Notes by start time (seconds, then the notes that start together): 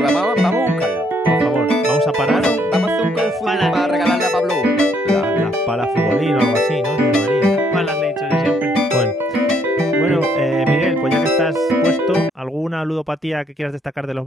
Already playing: D4 A4 E5
0.08 D4 D5 E5
0.23 A4 B4
0.36 F#3 E5 F#5
0.52 E4 A4
0.67 E3 B4
0.80 D5 E5 F#5
0.96 F#5
1.11 F#4 A5
1.25 E3 B4 F#5
1.40 D4 D5
1.54 D4 A5
1.69 B3 E5 D6
1.83 A4 D5 E6
1.99 E5
2.14 B4 A5
2.28 B3 D4 E5
2.43 D4 D5 E5
2.58 A4 B4
2.72 F#3 E5 F#5
2.87 E4 A4
3.02 E3 B4
3.17 D5 E5 F#5
3.32 F#5
3.47 F#4 A5
3.61 E3 B4 F#5
3.75 D4 D5
3.91 D4 A5
4.05 B3 E5 D6
4.20 G4 A4 B4 E6
4.36 D5
4.49 A4 B4 A5
4.63 B3 D4 D5
4.78 D4 B4 E5
4.94 G4 B4
5.08 G3 D5 G5
5.23 E4 G4
5.36 E3 A4
5.53 D5 G5
5.68 E5
5.82 G4 G5
5.95 E3 B4 E5
6.10 D4 B4
6.26 D4 G5
6.39 B3 D5 D6
6.55 A4 B4 E6
6.70 D5
6.84 A4 B4 A5
6.98 B3 D4 D5
7.13 D4 B4 E5
7.28 G4 B4
7.42 G3 D5 G5
7.57 E4 G4
7.72 E3 A4
7.87 D5 G5
8.03 E5
8.16 G4 G5
8.31 E3 B4 E5
8.45 D4 B4
8.61 D4 G5
8.75 B3 D5 D6
8.90 E4 G4 C5 E6
9.06 D5
9.20 B4
9.34 B3 C4 D5
9.49 C4 C5 E5
9.64 G4 B4
9.78 E3 D5 G5
9.93 D4 G4
10.08 D3 B4
10.22 C5 D5 G5
10.37 E5
10.52 E4 G5
10.67 D3 B4 E5
10.82 C4 C5
10.96 C4 G5
11.11 B3 D5 D6
11.25 G4 C5 E6
11.41 D5
11.55 B4
11.70 B3 C4 D5
11.84 C4 C5 E5
11.99 G4 B4
12.14 E3 D5 G5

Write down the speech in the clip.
Vamos, vamos a buscarlo. Por favor, vamos a parar. Vamos a hacer un, vamos a hacer un crowdfunding para regalarle a Pablo uno. Las la palas futbolín o algo así, ¿no? Se llamaría. Las palas le he dicho yo siempre. Bueno. Bueno, eh, Miguel, pues ya que estás puesto, ¿alguna ludopatía que quieras destacar de los